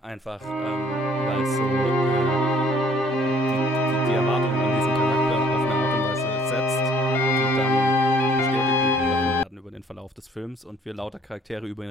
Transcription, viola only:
0.43 D#4
0.91 D4
1.38 C4
1.83 F4
2.28 D#4
2.70 D4
3.15 C4
3.59 D#4
4.05 F4
4.54 D#4
6.16 C4

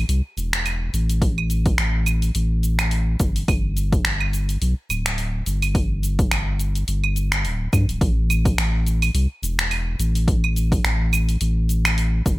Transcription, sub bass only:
0.09 C2
0.37 E1
0.93 A1
1.78 A1
2.35 A1
3.20 G1
3.48 G1
4.05 G1
4.61 B1
4.90 D1
5.46 G1
6.31 G1
6.88 G1
7.44 D1
7.73 G2
7.89 D1
8.01 A1
8.58 A1
9.14 C2
9.42 E1
9.99 A1
10.84 A1
11.41 A1
12.26 G1

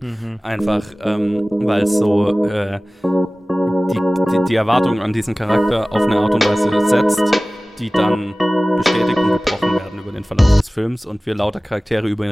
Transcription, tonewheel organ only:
0.59 G#3 D#4 B4
1.05 G#3 D#4 B4
1.51 G#3 D#4 B4
1.81 G#3 D#4 B4
2.27 G#3 D#4 B4
3.04 F#3 C#4 A#4
3.50 F#3 C#4 A#4
3.96 F#3 C#4 A#4
4.26 F#3 C#4 A#4
4.72 F#3 C#4 A#4
5.49 G#3 D#4 B4
5.95 G#3 D#4 B4
6.41 G#3 D#4 B4
6.72 G#3 D#4 B4
7.17 G#3 D#4 B4
7.94 F#3 D#4 B4
8.40 F#3 D#4 B4
8.86 F#3 D#4 B4
9.16 F#3 D#4 B4
9.62 F#3 D#4 B4
10.39 G#3 D#4 B4

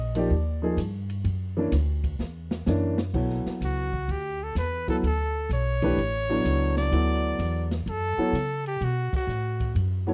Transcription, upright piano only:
Already playing: D#5
0.15 F3 A#3 D#4 G4 D5
0.62 F3 A#3 D#4 G#4
1.57 E3 A#3 C#4 D4
2.67 E3 A#3 C#4 D4
3.14 F#3 B3 E4 A4 C#5
4.88 F#3 B3 E4 A4 B4
5.82 E3 A3 D4 G4 B4
6.29 F#3 B3 D4 E4 A4
6.92 F#3 B3 E4 A4 D5
8.18 F#3 B3 E4 A4 C#5
10.07 F#3 B3 E4 A4 C#5

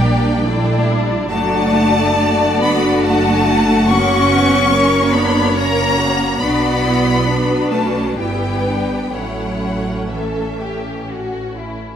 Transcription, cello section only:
Already playing: G3
1.29 A3
2.61 B3
3.04 A3
3.88 C#4
5.14 B3
5.56 A#3
6.40 B3
7.71 A3
8.17 G3
9.14 F#3
10.11 E3

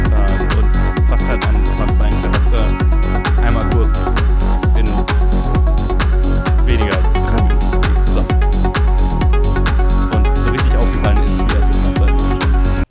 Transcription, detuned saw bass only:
0.28 F#1
0.40 F#1
0.74 F#1
1.20 F#1
1.66 F#1
1.78 E1
2.11 F#1
2.23 F#1
2.57 F#1
3.03 F#1
3.49 F#1
3.61 E1
3.94 F#1
4.06 F#1
4.40 F#1
4.86 F#1
5.32 F#1
5.44 E1
5.78 F#1
5.90 F#1
6.23 F#1
6.69 C#2
7.15 F#1
7.27 F#1
7.61 F#1
7.73 F#1
8.07 F#1
8.52 F#1
8.98 F#1
9.10 E1
9.44 F#1
9.56 F#1
9.90 F#1
10.36 F#1
10.81 F#1
10.93 E1
11.27 F#1
11.39 F#1
11.73 F#1
12.19 F#1
12.65 F#1
12.77 E1

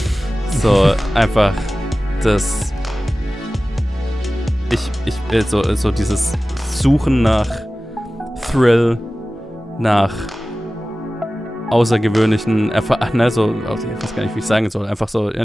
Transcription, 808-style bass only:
0.06 F#1
0.76 F#1
1.92 F#1
2.62 F#1
3.08 F#1
3.54 F#1
3.78 B1
4.48 B1
5.64 B1
6.34 B1
6.80 B1
7.27 B1

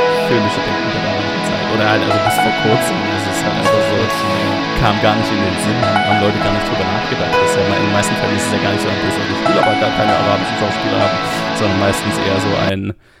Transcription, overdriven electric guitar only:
Already playing: E3 G#3 B3
0.00 E4
0.28 E3 G#3 B3 E4
0.58 E3 G#3 B3 E4
0.89 E3 G#3 B3 E4
1.19 E3 G#3 B3 E4
1.50 E3 G#3 B3 E4
1.81 E3 A3 C#4 E4
2.12 E3 A3 C#4 E4
2.42 E3 A3 C#4 E4
2.73 E3 A3 C#4 E4
3.05 E3 A3 C#4 E4
3.35 E3 A3 C#4 E4
3.66 E3 A3 C#4 E4
3.96 E3 A3 C#4 E4
4.29 E3 A3 C#4 E4
4.59 E3 A3 C#4 E4
4.90 E3 A3 C#4 E4
5.21 E3 A3 C#4 E4
5.52 E3 G#3 B3 E4
5.81 E3 G#3 B3 E4
6.12 E3 G#3 B3 E4
6.42 E3 G#3 B3 E4
6.72 E3 G#3 B3 E4
7.04 E3 G#3 B3 E4
7.33 E3 G#3 B3 E4
7.64 E3 G#3 B3 E4
7.96 E3 G#3 B3 E4
8.26 E3 G#3 B3 E4
8.57 E3 G#3 B3 E4
8.87 E3 G#3 B3 E4
9.19 E3 A3 C#4 E4
9.49 E3 A3 C#4 E4
9.80 E3 A3 C#4 E4
10.10 E3 A3 C#4 E4
10.41 E3 A3 C#4 E4
10.70 E3 A3 C#4 E4
11.01 E3 A3 C#4 E4
11.31 E3 A3 C#4 E4
11.62 E3 A3 C#4 E4
11.92 E3 A3 C#4 E4
12.21 E3 A3 C#4 E4
12.52 E3 A3 C#4 E4

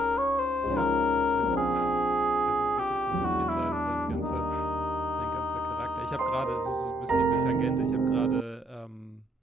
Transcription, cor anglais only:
Already playing: A#4
0.18 C#5
0.39 C5
0.77 A#4
1.57 G#4
2.79 G4
3.25 F#4
3.49 E4
3.72 D4
4.22 D#4

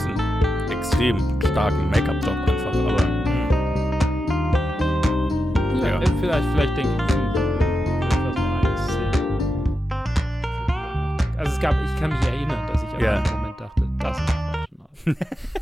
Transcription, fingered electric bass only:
0.16 A1
0.67 F1
0.93 F1
1.18 C2
1.44 D2
1.69 D2
2.21 C2
2.73 A#1
2.99 A1
3.24 A#1
3.50 C2
3.75 C2
4.28 D#2
4.80 D#2
5.05 C2
5.31 F1
5.56 G1
5.82 G1
6.33 A#1
6.83 A1
7.09 G1
7.35 F1
7.61 F1
7.86 F1
8.38 F1
8.63 G1
8.77 G1
8.89 F1
9.04 G1
9.29 G1
9.40 G1
9.55 F1
9.66 G1
10.05 A#1
10.94 D2
11.20 A#1
11.46 C2
11.72 C2
12.12 A#1
13.01 C2
13.78 C2
14.18 D#2

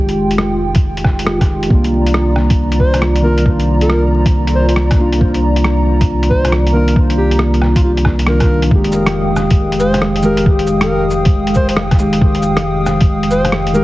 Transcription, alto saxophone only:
2.80 C5
3.23 A#4
3.82 A#4
4.55 C5
4.69 C5
6.30 C5
6.73 A#4
7.17 G4
7.76 F4
7.83 F4
8.28 A#4
9.80 C5
10.24 A#4
10.82 A#4
11.56 C5
11.69 C5
13.31 C5
13.74 A#4

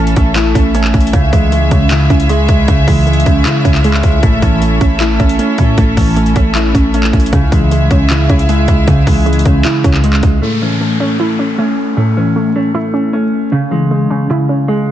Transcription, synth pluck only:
Already playing: A2 E3 A3
0.17 C#4
0.36 E4
0.55 C#4
0.75 A3
1.13 C#3
1.32 E3
1.52 G#3
1.72 C#4
1.92 E4
2.10 C#4
2.30 G#3
2.68 C#3
2.88 E3
3.07 G#3
3.27 C#4
3.45 E4
3.65 C#4
3.84 G#3
4.23 A2
4.42 E3
4.61 A3
4.81 C#4
5.00 E4
5.20 C#4
5.39 A3
5.78 A2
5.97 E3
6.17 A3
6.36 C#4
6.55 E4
6.74 C#4
6.94 A3
7.33 C#3
7.52 E3
7.72 G#3
7.91 C#4
8.11 E4
8.30 C#4
8.49 G#3
8.88 C#3
9.07 E3
9.26 G#3
9.46 C#4
9.65 E4
9.84 C#4
10.04 G#3
10.42 A2
10.62 E3
10.81 A3
11.00 C#4
11.20 E4
11.39 C#4
11.59 A3
11.97 A2
12.17 E3
12.36 A3
12.56 C#4
12.75 E4
12.94 C#4
13.13 A3
13.52 C#3
13.71 E3
13.91 G#3
14.10 C#4
14.30 E4
14.49 C#4
14.68 G#3

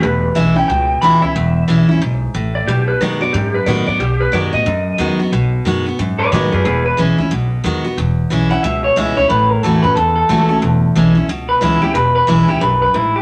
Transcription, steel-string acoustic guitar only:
0.03 E2
0.35 E3 G#3 C#4 E4
0.56 C#4 E4
0.70 B2
1.02 E3 G#3 C#4 E4
1.22 C#4 E4
1.36 E2
1.68 E3 G#3 C#4 E4
1.89 C#4 E4
2.02 G#2
2.34 A2
2.68 B2
3.01 D#3 G#3 B3 F#4
3.21 B3 F#4
3.34 F#2
3.66 D#3 G#3 B3 F#4
3.86 B3 F#4
4.00 B2
4.32 D#3 G#3 B3 F#4
4.53 B3 F#4
4.66 F#2
4.98 D#3 G#3 B3 F#4
5.19 B3 F#4
5.33 B2
5.65 D#3 G#3 B3 F#4
5.86 B3 F#4
5.99 F#2
6.32 D#3 G#3 B3 F#4
6.52 B3 F#4
6.65 E2
6.97 E3 G#3 C#4 E4
7.18 C#4 E4
7.31 B2
7.64 D#3 G#3 B3 F#4
7.84 B3 F#4
7.98 E2
8.30 E3 G#3 C#4 E4
8.51 C#4 E4
8.64 B2
8.96 E3 G#3 C#4 E4
9.17 C#4 E4
9.30 A2
9.63 E3 A3 C#4 F#4
9.84 C#4 F#4
9.97 E2
10.29 E3 A3 C#4 F#4
10.49 C#4 F#4
10.62 E2
10.95 E3 G#3 C#4 E4
11.15 C#4 E4
11.29 B2
11.61 E3 G#3 C#4 E4
11.82 C#4 E4
11.95 E2
12.27 E3 G#3 C#4 E4
12.48 C#4 E4
12.61 F#2
12.94 G#2

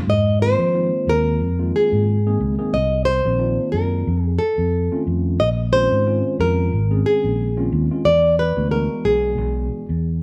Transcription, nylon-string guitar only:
0.10 D#5
0.42 C5
1.09 A#4
1.76 G#4
2.74 D#5
3.05 C5
3.72 A#4
4.24 G#4
4.39 A4
5.40 D#5
5.73 C5
6.41 A#4
7.06 G#4
8.05 D5
8.39 B4
8.71 A#4
9.05 G#4

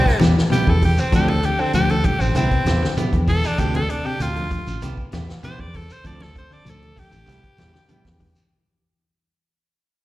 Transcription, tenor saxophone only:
Already playing: C4
0.52 G4
0.70 A4
0.85 G4
1.00 C4
1.15 G4
1.29 A4
1.45 G4
1.60 C4
1.75 G4
1.91 A4
2.05 G4
2.20 C4
2.36 C4
3.29 A4
3.47 D4
3.59 G4
3.76 A4
3.90 D4
4.06 G4
4.21 F4
5.45 C5
5.60 D5
5.76 A4
5.92 C5
6.07 D5
6.23 A4
6.38 C5
6.53 D5
6.70 A4
6.99 G4

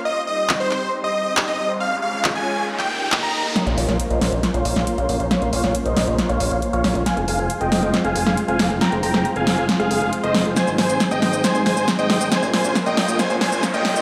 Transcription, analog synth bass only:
3.67 A#1
3.77 A#1
3.88 A#1
4.10 A#1
4.21 A#1
4.32 A#1
4.54 A#1
4.65 A#1
4.76 A#1
4.98 A#1
5.09 A#1
5.20 A#1
5.42 A#1
5.53 A#1
5.64 A#1
5.86 A#1
5.96 A#1
6.07 A#1
6.29 A#1
6.40 A#1
6.51 A#1
6.73 A#1
6.84 A#1
6.95 A#1
7.17 F1
7.28 F1
7.39 F1
7.61 F1
7.72 F1
7.83 F1
8.04 F1
8.15 F1
8.26 F1
8.48 F1
8.59 F1
8.70 F1
8.92 F1
9.03 F1
9.14 F1
9.36 F1
9.47 F1
9.58 F1
9.80 F1
9.91 F1
10.02 F1
10.24 F1
10.35 F1
10.45 F1
10.68 G#1
10.78 G#1
10.89 G#1
11.11 G#1
11.22 G#1
11.33 G#1
11.55 G#1
11.66 G#1
11.77 G#1
11.99 G#1
12.10 G#1
12.21 G#1
12.42 A#1
12.53 A#1
12.64 A#1
12.86 A#1
12.97 A#1
13.08 A#1
13.30 A#1
13.41 A#1
13.52 A#1
13.74 A#1
13.85 A#1
13.96 A#1

